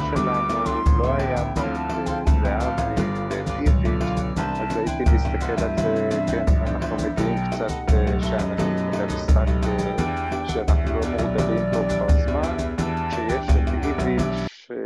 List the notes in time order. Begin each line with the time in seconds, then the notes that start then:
Already playing: D2 D3 B3 E4 G4 A4 B4 E5 B5
0.15 D2 G3 B3 D4 E4 G4 A4 B4 E5 D6, pandeiro, tamborim, maracas, surdo
0.34 pandeiro, maracas
0.49 B3 D4 E4 G4 A4 B4 E5, pandeiro, tamborim, maracas
0.66 D4 G4 B4 E5 C6, pandeiro, maracas, surdo
0.86 A1 D3, pandeiro, maracas, surdo
1.04 B3 E4 G4 A4 B4 E5, pandeiro, tamborim, maracas, surdo
1.19 D4 G4 B4 E5 G5, pandeiro, tamborim
1.37 G4 B4 E5, pandeiro, maracas, surdo
1.56 D2 D3 F3 C4 D4 E4 A4 C5 F5 B5, pandeiro, maracas, surdo
1.75 A5, pandeiro, maracas
1.90 F3 C4 D4 E4 A4 C5 F5, pandeiro, tamborim
2.06 D4 A4 C5 F5 G5, pandeiro, maracas, surdo
2.25 D2 A2 A5, pandeiro, tamborim, maracas, surdo
2.44 F3 C4 E4 G5, pandeiro, tamborim, maracas
2.60 D4 A4 C5 F5, pandeiro, maracas
2.77 A1 A4 C5 F5, pandeiro, tamborim, maracas, surdo
2.96 G1 G3 B3 F4 G4 A4 B4 D5, pandeiro, tamborim, maracas, surdo
3.15 pandeiro, maracas
3.30 B3 F4 G4 A4 B4 D5, pandeiro, tamborim, maracas
3.47 F4 G4 B4 D5, pandeiro, maracas, surdo
3.66 B1 D3, pandeiro, maracas, surdo
3.85 B3 F4 G4 A4 B4 D5, pandeiro, tamborim, maracas, surdo
4.00 F4 G4 B4 D5 F5, pandeiro, tamborim
4.17 G4 B4 D5, pandeiro, maracas, surdo
4.36 C2 C3 E3 B3 D4 E4 B4 C5 G5 A5, pandeiro, maracas, surdo
4.55 pandeiro, maracas
4.70 E3 B3 D4 E4 B4 C5 G5, pandeiro, tamborim, maracas
4.87 E4 B4 C5 G5, pandeiro, maracas, surdo
5.06 C2 G2, pandeiro, tamborim, maracas, surdo
5.25 E3 B3 D4, pandeiro, tamborim, maracas
5.41 E4 B4 C5 F#5 G5, pandeiro, maracas
5.57 G2 B4 C5 E5 G5, pandeiro, tamborim, maracas, surdo
5.77 G2 C3 E3 B3 D4 E4 B4 C5 G5, pandeiro, tamborim, maracas, surdo
5.96 pandeiro, maracas
6.11 E3 B3 D4 E4 B4 C5 G5, pandeiro, tamborim, maracas
6.27 E4 B4 C5 G5, pandeiro, maracas, surdo
6.47 A#1 G2, pandeiro, maracas, surdo
6.65 E3 B3 D4 B4 C5 G5, pandeiro, tamborim, maracas, surdo
6.81 E4 B4 C5 E5 G5, pandeiro, tamborim
6.98 B4 C5 G5, pandeiro, maracas, surdo
7.16 B1 B2 A3 D#4 G4 A4 B4 D#5 G5, pandeiro, maracas, surdo
7.37 pandeiro, maracas
7.51 A3 D#4 G4 A4 B4 D#5, pandeiro, tamborim, maracas
7.68 D#4 A4 B4 D#5 F#5, pandeiro, maracas, surdo
7.88 B1 F#2, pandeiro, tamborim, maracas, surdo
8.06 A3 D#4 G4, pandeiro, tamborim, maracas
8.21 D#4 A4 B4 D#5 E5, pandeiro, maracas
8.37 F#2 A4 B4 D#5, pandeiro, tamborim, maracas, surdo
8.57 F#2 B2 A3 D#4 G4 A4 B4 D#5, pandeiro, tamborim, maracas, surdo
8.77 pandeiro, maracas
8.91 A3 D#4 G4 A4 B4 D#5, pandeiro, tamborim
9.08 D#4 A4 B4 D#5, pandeiro, maracas, surdo
9.28 B1 F#2, pandeiro, maracas, surdo
9.46 A3 D#4 G4 A4 B4 D#5, pandeiro, tamborim, maracas, surdo
9.62 D#4 A4 B4 D#5 G5, pandeiro, tamborim, maracas
9.78 A4 B4 D#5, pandeiro, maracas, surdo
9.97 E2 E3 B3 D4 G4 B4 E5, pandeiro, maracas, surdo
10.17 pandeiro, maracas
10.31 B3 D4 G4 B4 E5, pandeiro, tamborim
10.48 D4 G4 B4 E5 F#5, pandeiro, maracas, surdo
10.68 E2 B2 E5, pandeiro, tamborim, maracas, surdo
10.86 B3 D4 G4, pandeiro, tamborim, maracas
11.02 D4 G4 B4 D5 E5, pandeiro, maracas
11.18 B1 G4 B4 E5, pandeiro, tamborim, maracas, surdo
11.38 B1 E3 B3 D4 G4 B4 E5, pandeiro, tamborim, maracas, surdo
11.57 pandeiro, maracas
11.71 B3 D4 G4 B4 E5, pandeiro, tamborim, maracas
11.89 D4 G4 B4 E5, pandeiro, maracas, surdo
12.08 E2 B2, pandeiro, maracas, surdo
12.26 B3 D4 G4 B4 E5, pandeiro, tamborim, maracas
12.42 D4 G4 B4 E5, pandeiro, tamborim, maracas
12.59 G4 B4 E5, pandeiro, maracas, surdo
12.78 E2 E3 B3 D4 G4 B4 E5 A5, pandeiro, maracas, surdo
12.97 pandeiro, maracas
13.12 D4 G4 B4 E5, pandeiro, tamborim
13.28 B3 D4 G4 B4 E5 G5, pandeiro, maracas, surdo
13.48 E2 B2, pandeiro, tamborim, maracas, surdo
13.67 pandeiro, tamborim, maracas
13.76 G5
13.82 B3 D4 G4 B4 E5 F#5, pandeiro
13.98 B1 G4 B4 E5, pandeiro, tamborim, maracas, surdo
14.17 B1 E3 B3 D4 G4 B4 E5, pandeiro, tamborim, maracas, surdo
14.37 pandeiro, maracas